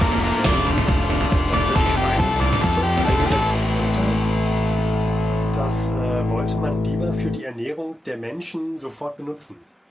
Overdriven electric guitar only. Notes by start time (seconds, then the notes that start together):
0.00 F3 A3 D4 F4
0.20 F3 A3 D4 F4
0.44 F3 A3 D4 F4
0.66 F3 A3 D4 F4
0.88 F3 A3 D4 F4
1.09 F3 A3 D4 F4
1.31 F3 A3 D4 F4
1.53 F3 A3 D4 F4
1.74 F2 C3 F3 A3 C4 F4
1.97 F2 C3 F3 A3 C4 F4
2.18 F2 C3 F3 A3 C4 F4
2.40 F2 C3 F3 A3 C4 F4
2.62 F2 C3 F3 A3 C4 F4
2.85 F2 C3 F3 A3 C4 F4
3.07 F2 C3 F3 A3 C4 F4
3.28 A2 E3 A3 C4
3.33 E4